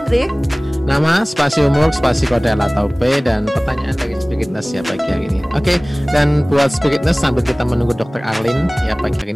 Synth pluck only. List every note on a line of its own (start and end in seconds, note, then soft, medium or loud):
0.00 0.22 E5 medium
1.52 2.12 E5 medium
1.74 1.79 F#5 medium
1.82 1.91 F#5 medium
2.61 3.21 E5 loud
3.47 3.61 C#5 medium
4.99 5.59 E5 medium
6.08 6.31 F#5 medium
6.82 7.18 E5 medium
8.48 9.07 E5 medium
8.69 8.74 F#5 medium
8.77 8.86 F#5 medium